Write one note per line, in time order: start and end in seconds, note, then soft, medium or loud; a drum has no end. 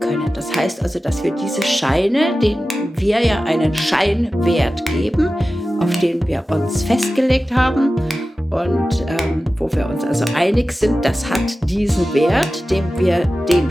0.00 0.67 A#3 medium
0.00 0.67 D#4 medium
0.00 0.67 F4 medium
0.27 kick medium
0.54 finger snap loud
0.81 kick medium
1.08 1.75 A#3 medium
1.08 1.75 C4 medium
1.08 1.75 D4 loud
1.08 kick loud
1.62 finger snap loud
1.89 kick loud
2.16 2.83 A#3 medium
2.16 2.83 C4 medium
2.16 2.83 D4 loud
2.43 kick medium
2.70 finger snap loud
2.98 kick medium
3.24 3.43 D#2 loud
3.24 3.91 A#3 medium
3.24 3.91 D#4 medium
3.24 3.91 F4 medium
3.24 kick loud
3.65 3.84 D#3 loud
3.65 kick medium
3.78 finger snap loud
4.05 4.24 D#2 medium
4.32 4.51 F2 medium
4.32 4.99 A#3 medium
4.32 4.99 D#4 medium
4.32 4.99 F4 medium
4.59 4.78 D#2 medium
4.59 kick loud
4.87 5.05 D#2 medium
4.87 finger snap loud
5.13 5.33 F2 medium
5.13 6.00 G#3 medium
5.13 6.00 D#4 medium
5.13 6.00 F4 loud
5.13 kick loud
5.41 5.59 F2 loud
5.41 kick loud
5.81 6.00 F3 loud
5.94 finger snap loud
6.22 6.40 F2 loud
6.22 kick medium
6.48 6.68 G2 medium
6.48 7.15 G#3 medium
6.48 7.16 D#4 medium
6.48 7.16 F4 medium
6.75 6.94 F2 medium
6.75 kick medium
7.03 finger snap loud
7.30 7.49 D2 medium
7.30 kick loud
7.57 7.76 D#2 loud
7.57 8.23 A#3 medium
7.57 8.24 D#4 medium
7.57 8.24 F4 medium
7.57 kick loud
7.97 8.16 D#3 loud
7.97 kick medium
8.11 finger snap loud
8.38 8.57 D#2 medium
8.65 8.84 F2 medium
8.65 9.32 A#3 medium
8.65 9.32 D#4 medium
8.65 9.32 G4 medium
8.92 9.11 D#2 loud
8.92 kick loud
9.19 9.38 D#2 medium
9.19 finger snap loud
9.46 9.65 A1 medium
9.46 kick medium
9.73 9.92 A#1 loud
9.73 10.40 A#3 medium
9.73 10.40 C4 medium
9.73 10.40 D4 medium
9.73 kick loud
10.14 10.32 A#2 medium
10.27 finger snap loud
10.54 10.73 D2 medium
10.54 kick loud
10.81 11.00 A#1 loud
10.81 11.48 A#3 medium
10.81 11.48 C4 medium
10.81 11.48 D4 loud
11.08 11.27 C2 medium
11.08 kick medium
11.35 11.45 A#1 medium
11.35 finger snap loud
11.63 11.72 A#1 medium
11.63 kick loud
11.76 11.85 G1 medium
11.89 12.08 D#2 loud
11.89 13.70 D#3 medium
11.89 12.56 A#3 medium
11.89 13.70 A#3 medium
11.89 12.56 D#4 medium
11.89 13.70 F4 medium
11.89 12.56 F4 loud
11.89 kick loud
11.89 crash medium
12.30 12.49 D#3 loud
12.30 kick medium
12.43 finger snap loud
12.70 12.89 D#2 loud
12.97 13.16 F2 loud
13.24 13.43 D#2 medium
13.24 13.58 A#3 medium
13.24 13.58 D#4 medium
13.24 13.58 G4 medium
13.24 kick loud
13.51 13.70 D#2 medium
13.51 finger snap loud